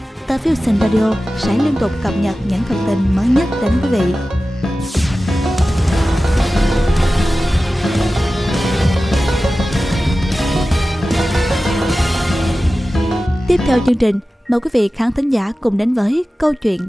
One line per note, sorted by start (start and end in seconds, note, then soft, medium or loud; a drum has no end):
0.48 0.99 E2 medium
0.48 long guiro medium
0.79 1.02 E4 medium
0.79 1.02 G#4 soft
0.79 1.03 B4 medium
0.79 0.86 C#5 medium
0.79 high conga medium
0.79 short guiro medium
0.96 1.11 B4 medium
0.96 high conga medium
0.96 short guiro medium
1.11 1.38 B1 medium
1.11 1.17 C#5 medium
1.11 long guiro medium
1.27 1.44 B4 medium
1.43 1.70 G#2 medium
1.43 1.67 E4 medium
1.43 1.48 G#4 medium
1.43 1.67 G#4 medium
1.43 1.67 C#5 medium
1.43 high conga medium
1.43 short guiro medium
1.59 1.65 G#4 medium
1.59 short guiro medium
1.75 2.27 E2 medium
1.75 2.06 B4 medium
1.75 long guiro medium
2.07 2.30 E4 medium
2.07 2.30 G#4 medium
2.07 2.31 C#5 medium
2.07 high conga medium
2.07 short guiro medium
2.23 short guiro medium
2.40 2.66 B1 medium
2.40 long guiro medium
2.71 2.98 G#2 medium
2.71 2.94 E4 medium
2.71 2.94 G#4 medium
2.71 2.95 B4 medium
2.71 high conga medium
2.71 short guiro medium
2.88 short guiro medium
3.04 3.56 B1 medium
3.04 bombo low medium
3.04 long guiro medium
3.36 3.58 C#4 medium
3.36 3.59 F#4 medium
3.36 3.59 B4 medium
3.36 3.41 C#5 medium
3.36 bombo rim medium
3.36 high conga medium
3.36 short guiro medium
3.52 3.66 B4 medium
3.52 short guiro medium
3.66 3.94 F#2 loud
3.66 3.83 C#5 medium
3.66 bombo low medium
3.66 long guiro medium
3.83 3.98 B4 medium
3.99 4.26 C#2 medium
3.99 4.22 C#4 medium
3.99 4.22 F#4 medium
3.99 4.04 C#5 medium
3.99 4.22 C#5 medium
3.99 bombo rim medium
3.99 high conga medium
3.99 short guiro medium
4.14 4.30 B4 medium
4.14 bombo rim medium
4.14 short guiro medium
4.30 4.84 B1 medium
4.30 4.61 C#5 medium
4.30 bombo low medium
4.30 long guiro medium
4.63 4.86 C#4 medium
4.63 4.86 F#4 medium
4.63 4.86 B4 medium
4.63 bombo rim medium
4.63 high conga medium
4.63 short guiro medium
4.79 high conga medium
4.79 short guiro medium
4.95 5.22 F#2 medium
4.95 bombo low medium
4.95 long guiro medium
5.27 5.54 C#2 medium
5.27 5.50 C#4 medium
5.27 5.50 F#4 medium
5.27 5.51 B4 medium
5.27 bombo rim medium
5.27 high conga medium
5.27 short guiro medium
5.43 5.61 F#4 medium
5.43 bombo rim medium
5.43 short guiro medium
5.59 6.24 E2 medium
5.59 6.10 G#4 medium
5.59 bombo low medium
5.59 long guiro medium
5.91 6.14 E4 medium
5.91 6.14 G#4 medium
5.91 6.14 B4 medium
5.91 bombo rim medium
5.91 high conga medium
5.91 short guiro medium
6.07 6.13 B4 medium
6.07 short guiro medium
6.24 6.50 B1 medium
6.24 6.40 B4 medium
6.24 bombo low medium
6.24 long guiro medium
6.40 6.45 C#5 medium
6.55 6.81 G#2 medium
6.55 6.78 E4 medium
6.55 6.78 G#4 medium
6.55 6.70 B4 medium
6.55 6.78 B4 medium
6.55 bombo rim medium
6.55 high conga medium
6.55 short guiro medium
6.72 6.86 B4 medium
6.72 short guiro medium
6.87 7.53 E2 loud
6.87 7.02 G#4 medium
6.87 bombo low medium
6.87 long guiro medium
7.03 7.48 G#4 medium
7.19 7.42 E4 medium
7.19 7.42 G#4 medium
7.19 7.43 B4 medium
7.19 bombo rim medium
7.19 high conga medium
7.19 short guiro medium
7.36 short guiro medium
7.52 7.78 B1 medium
7.52 bombo low medium
7.52 long guiro medium
7.84 8.09 G#2 medium
7.84 8.06 E4 medium
7.84 8.06 G#4 medium
7.84 8.07 C#5 medium
7.84 bombo rim medium
7.84 high conga medium
7.84 short guiro medium
8.00 8.06 F#4 medium
8.00 bombo rim medium
8.00 short guiro medium
8.15 8.80 B1 medium
8.15 8.65 G#4 medium
8.15 bombo low medium
8.15 long guiro medium
8.48 8.70 C#4 medium
8.48 8.70 F#4 medium
8.48 8.71 B4 medium
8.48 bombo rim medium
8.48 high conga medium
8.48 short guiro medium
8.64 8.79 B4 medium
8.64 high conga medium
8.64 short guiro medium
8.79 9.05 F#2 medium
8.79 8.86 B4 loud
8.79 bombo low medium
8.79 long guiro medium
8.96 9.12 C#5 medium
9.11 9.37 C#2 medium
9.11 9.34 C#4 medium
9.11 9.34 F#4 medium
9.11 9.34 B4 medium
9.11 9.18 C#5 medium
9.11 bombo rim medium
9.11 high conga medium
9.11 short guiro medium
9.27 9.33 B4 loud
9.27 short guiro medium
9.43 10.07 B1 medium
9.43 9.49 C#5 loud
9.43 bombo low medium
9.43 high conga medium
9.43 long guiro medium
9.59 10.04 C#5 medium
9.59 high conga loud
9.75 9.98 C#4 medium
9.75 9.98 F#4 medium
9.75 9.98 B4 medium
9.75 bombo rim medium
9.75 high conga medium
9.75 short guiro medium
9.90 low conga medium
9.90 short guiro medium
10.06 10.33 F#2 medium
10.06 bombo low medium
10.06 low conga medium
10.06 long guiro medium
10.22 low conga medium
10.38 10.65 C#2 medium
10.38 10.62 C#4 medium
10.38 10.62 F#4 medium
10.38 10.62 B4 medium
10.38 bombo rim medium
10.38 short guiro medium
10.55 10.61 F#4 medium
10.55 low conga medium
10.55 short guiro medium
10.71 11.35 E2 medium
10.71 11.21 G#4 medium
10.71 bombo low medium
10.71 long guiro medium
11.03 11.26 E4 medium
11.03 11.26 G#4 medium
11.03 11.26 B4 medium
11.03 bombo rim medium
11.03 high conga medium
11.03 short guiro medium
11.18 11.24 B4 medium
11.18 high conga medium
11.18 short guiro medium
11.34 11.61 B1 medium
11.34 11.50 B4 medium
11.34 bombo low medium
11.34 long guiro medium
11.51 11.56 C#5 medium
11.65 11.92 G#2 medium
11.65 11.89 E4 medium
11.65 11.90 G#4 medium
11.65 11.70 B4 medium
11.65 11.90 B4 medium
11.65 bombo rim medium
11.65 high conga medium
11.65 short guiro medium
11.82 11.87 B4 medium
11.82 bombo rim medium
11.82 short guiro medium
11.98 12.65 E2 medium
11.98 12.13 G#4 medium
11.98 bombo low medium
11.98 long guiro medium
12.15 12.59 G#4 medium
12.30 12.53 E4 medium
12.30 12.54 G#4 medium
12.30 12.54 C#5 medium
12.30 bombo rim medium
12.30 high conga medium
12.30 short guiro medium
12.46 high conga medium
12.46 short guiro medium
12.62 12.89 B1 medium
12.62 bombo low medium
12.62 long guiro medium
12.94 13.20 G#2 medium
12.94 13.17 E4 medium
12.94 13.17 G#4 medium
12.94 13.17 B4 medium
12.94 bombo low medium
12.94 bombo rim medium
12.94 high conga medium
12.94 short guiro medium
13.10 13.73 F#4 medium
13.10 bombo rim medium
13.10 short guiro medium
13.26 13.89 B1 medium
13.26 bombo low medium
13.26 long guiro medium
13.59 13.81 C#4 medium
13.59 13.82 F#4 medium
13.59 13.82 B4 medium
13.59 bombo rim medium
13.59 high conga medium
13.59 short guiro medium
13.73 13.78 G#4 medium
13.73 short guiro medium